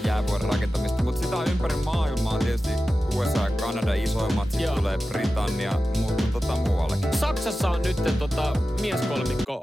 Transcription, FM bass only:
X:1
M:4/4
L:1/16
Q:"Swing 16ths" 1/4=127
K:Ador
V:1 name="FM bass" clef=bass
z2 A,,, A,,, A,, z B,,,4 z4 F,,, A,,,- | A,,,2 A,,, A,,, A,, z D,,4 G,, D,, z4 | z2 A,,, A,,, A,, z B,,,4 z6 | z2 A,,, A,,, A,, z D,,4 G,, D,, z4 |
z2 A,,, A,,, A,, z B,,,4 z4 F,,, F,,, |]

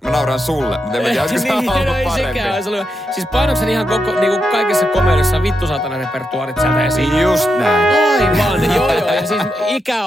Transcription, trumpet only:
X:1
M:3/4
L:1/8
Q:"Swing" 1/4=110
K:B
V:1 name="Trumpet"
z6 | z6 | D2 F2 G F | F2 z4 |
D D2 F G2 | F G2 z3 |]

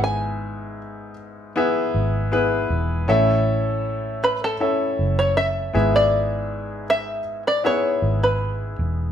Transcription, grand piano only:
X:1
M:4/4
L:1/8
Q:1/4=79
K:A
V:1 name="Grand piano"
[B,EGe]3 z [B,EGe]2 [B,EGB]2 | [CEAe]4 [CEAe]3 [B,EGe]- | [B,EGe]3 z [B,EGe]4 |]
V:2 name="Grand piano" clef=bass
G,,2 z6 | A,,3 z4 G,,- | G,,2 z6 |]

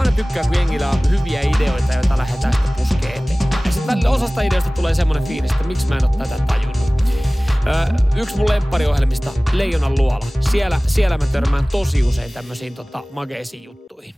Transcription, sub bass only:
X:1
M:4/4
L:1/16
Q:"Swing 16ths" 1/4=121
K:Cm
V:1 name="Sub bass" clef=bass
C,, z2 B,,, z2 C,, F,, z3 C,, z2 C,,2 | C,, z2 B,,, z2 C,, F,, z2 B,,, G,,,2 B,,, z2 | C,, z2 B,,, z2 C,, F,, z3 C,, z2 C,,2 | C,, z2 B,,, z2 C,, F,, z2 B,,, C,, z C,, G,,, E,, |
C,, z2 B,,, z2 C,, F,, z3 C,, z2 C,,2 | C,, z2 B,,, z2 C,, F,, z2 B,,, C,, z C,, G,,, E,, | C,,2 z12 z2 |]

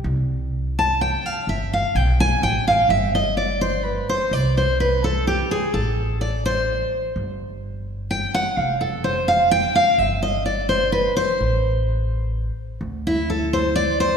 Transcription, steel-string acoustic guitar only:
X:1
M:3/4
L:1/8
Q:1/4=127
K:Am
V:1 name="Steel-string acoustic guitar"
z3 a g f | e f g _a g f | e _e d c B c | d c B A G _A |
A2 d c3 | z4 g ^f | f A c f g f | e _e d c B c- |
c4 z2 | z E A c d c |]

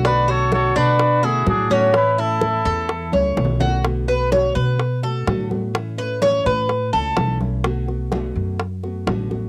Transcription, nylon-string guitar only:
X:1
M:4/4
L:1/8
Q:1/4=126
K:Bdor
V:1 name="Nylon-string guitar"
[B,,D,A,B,F]4 z [D,A,B,F] [D,A,B,F] [D,A,B,F] | [E,A,CE]4 z [A,CE] [E,A,CE] [A,CE] | [B,,D,A,B,F] [A,B,F] [B,,D,A,B,F]2 z [A,B,F] [B,,D,A,B,F] [A,B,F] | [E,A,CE] [A,CE] [E,A,CE]2 z [A,CE] [E,A,CE] [A,CE] |
[B,,D,A,B,F] [A,B,F] [B,,D,A,B,F]2 z [A,B,F] [B,,D,A,B,F] [A,B,F] |]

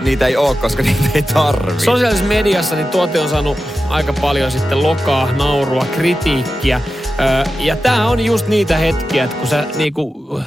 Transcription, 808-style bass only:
X:1
M:4/4
L:1/8
Q:"Swing 16ths" 1/4=73
K:G#m
V:1 name="808-style bass" clef=bass
G,,, D,,,2 G,,2 F,,, z2 | F,,, C,,2 F,,2 z3 | G,,, D,,,2 G,,2 F,,, z2 |]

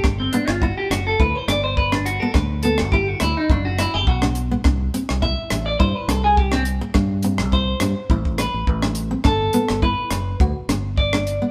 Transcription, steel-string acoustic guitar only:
X:1
M:4/4
L:1/16
Q:"Swing 16ths" 1/4=104
K:G
V:1 name="Steel-string acoustic guitar"
D2 B,2 E2 D2 E2 D2 z D2 B, | D2 B,2 E2 D2 z2 D2 z D2 B, | D2 C2 E2 D2 E2 D2 z D2 z | D2 C2 E2 D2 E2 D2 z D2 C |
D2 B,2 E2 D2 F2 D2 z D2 B, |]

